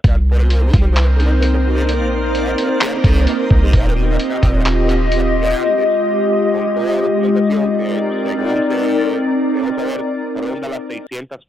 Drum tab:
HH |x-xxxxx-|x-xxxxx-|x-xxxxx-|--------|
CP |----x---|----x---|----x---|--------|
BD |o--o----|-----o-o|o--o----|--------|

HH |--------|--------|
CP |--------|--------|
BD |--------|--------|